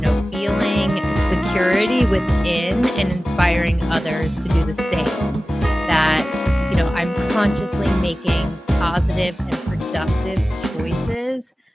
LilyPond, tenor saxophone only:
\new Staff \with { instrumentName = "Tenor saxophone" } { \time 4/4 \key des \major \tempo 4 = 108 ces'8 des'4 ees'4 f'4 ees'8~ | ees'8 ces'4 r2 r8 | r8 ces'4 r8 ees'4 des'4 | ces'2. r4 |
r1 | }